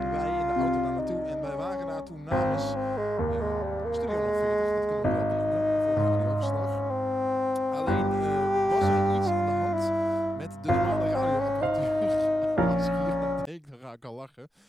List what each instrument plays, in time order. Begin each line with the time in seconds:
Already playing: grand piano C2, bassoon F4
0.56 grand piano C3
0.99 bassoon D#4
1.44 bassoon C#4
2.31 grand piano G#1, bassoon C4
2.54 bassoon C#4
2.75 bassoon C4
2.97 bassoon G#3
3.19 grand piano D#2, bassoon A#3
3.41 bassoon G#3
3.63 bassoon G3
3.84 bassoon A#3
4.08 bassoon G#3
5.04 grand piano G#1, bassoon D#4
5.96 grand piano G#2
6.42 bassoon C#4
6.90 bassoon C4
7.87 grand piano G1, bassoon G4
8.81 grand piano G2
9.26 bassoon F4
9.74 bassoon E4
10.68 grand piano G#1, bassoon F4
10.93 bassoon D#4
11.15 bassoon C4
11.39 bassoon C#4
11.61 bassoon D#4, grand piano C5 F5
12.57 grand piano A#1 A#4 F5, bassoon C#4